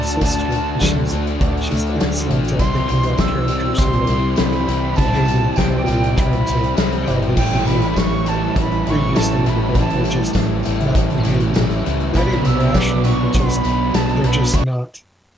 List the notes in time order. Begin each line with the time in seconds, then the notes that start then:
Already playing: D2 D3 A3 D4 F#4 A5
0.21 D2 D3 A3 D4 F#4 A5, kick, closed hi-hat, tambourine
0.37 closed hi-hat
0.51 closed hi-hat, tambourine
0.80 D2 D3 A3 D4, kick, snare, closed hi-hat, tambourine
1.10 D2 D3 A3 D4 F#4, closed hi-hat, tambourine
1.14 A3
1.27 closed hi-hat
1.41 D2 D3 A3 D4, kick, closed hi-hat
1.57 closed hi-hat
1.70 D2 A3 D4 F#4, closed hi-hat, tambourine
1.86 closed hi-hat
2.00 D2 D3 A3 D4 F#4, snare, closed hi-hat, tambourine
2.16 closed hi-hat
2.29 A1 D3 A3 D4 F#4, closed hi-hat
2.33 A3
2.44 closed hi-hat
2.58 C2 C3 E3 G3 C4 C6, kick, closed hi-hat, tambourine
2.63 E4
2.75 snare
2.89 C2, closed hi-hat, tambourine
3.03 closed hi-hat
3.17 C2 C3 G3 C4 E6, kick, snare, closed hi-hat, tambourine
3.47 C3 G3 C4 E4, closed hi-hat, tambourine
3.51 G3 C4
3.77 C2 C3 G3 C4 C6, kick, closed hi-hat
3.93 closed hi-hat
4.07 C2 C4 E4, closed hi-hat, tambourine
4.11 G3
4.36 C2 C3 E3 G3 C4 B5, snare, closed hi-hat, tambourine
4.40 C4 E4
4.53 closed hi-hat
4.67 C2 C3 G3 C4 E4, closed hi-hat
4.96 C2 C3 E3 G3 C4 A5, kick, closed hi-hat, tambourine
5.01 E4
5.14 snare, closed hi-hat
5.25 closed hi-hat, tambourine
5.56 C2 C3 G3 C4 G5, kick, snare, closed hi-hat, tambourine
5.86 C2 C3 G3 C4 E4, closed hi-hat, tambourine
6.04 closed hi-hat
6.16 C2 C3 G3 C4 B5, kick, closed hi-hat, tambourine
6.33 closed hi-hat
6.47 C2 G3 C4 E4, closed hi-hat, tambourine
6.63 closed hi-hat
6.76 C2 C3 E3 G3 C4, snare, closed hi-hat, tambourine
6.80 E4
6.92 closed hi-hat
7.06 G1 C3 G3 C4 E4, closed hi-hat
7.10 G3
7.22 closed hi-hat
7.36 A1 A2 E3 G3 A3 G5, kick, crash, tambourine
7.40 C#4 E4
7.53 snare
7.66 A1 B5, closed hi-hat, tambourine
7.82 closed hi-hat
7.95 A1 A2 E3 A3 C#6, kick, snare, closed hi-hat, tambourine
8.26 A2 E3 G3 A3 C#4 E4 A5, closed hi-hat, tambourine
8.56 A1 A2 E3 A3, kick, closed hi-hat
8.60 B5
8.72 closed hi-hat
8.86 A1 G3 C#4 E4, closed hi-hat
8.90 C#6
9.15 A1 A2 E3 G3 A3 C#4 A5, snare, closed hi-hat, tambourine
9.19 E4
9.31 closed hi-hat
9.45 A1 A2 E3 G3 A3 C#4 E4, closed hi-hat
9.49 B5
9.74 A1 A2 E3 G3 A3 C#4 E4, kick, closed hi-hat, tambourine
9.81 A5
9.90 closed hi-hat
10.04 closed hi-hat, tambourine
10.33 A1 A2 E3 A3, kick, snare, closed hi-hat, tambourine
10.63 A2 E3 A3 C#4 E4, closed hi-hat, tambourine
10.67 A1 G3
10.80 closed hi-hat
10.94 A1 A2 E3 A3, kick, closed hi-hat
11.10 closed hi-hat
11.23 A1 G3 C#4 E4, closed hi-hat, tambourine
11.40 closed hi-hat
11.54 A1 A2 E3 G3 A3 C#4 E4, snare, closed hi-hat, tambourine
11.71 closed hi-hat
11.85 C#2 A2 E3 G3 A3 C#4 E4, closed hi-hat
12.00 closed hi-hat
12.13 B1 B2 F#3 B3 D4 B5, kick, closed hi-hat, tambourine
12.31 snare
12.45 B1 E6, closed hi-hat, tambourine
12.60 closed hi-hat
12.74 B1 B2 F#3 B3 D6, kick, snare, closed hi-hat, tambourine
13.04 B2 F#3 B3 D4 C#6, closed hi-hat, tambourine
13.08 F#3
13.34 B1 B2 F#3 B3 B5, kick, closed hi-hat
13.50 closed hi-hat
13.64 B1 F#3 B3 D4, closed hi-hat, tambourine
13.93 B1 B2 F#3 B3 D4 A5, snare, closed hi-hat, tambourine
14.09 closed hi-hat
14.23 B1 B2 F#3 B3 D4 B5, closed hi-hat
14.53 D2 D3 F#3 A3 D4 C#6, kick, closed hi-hat, tambourine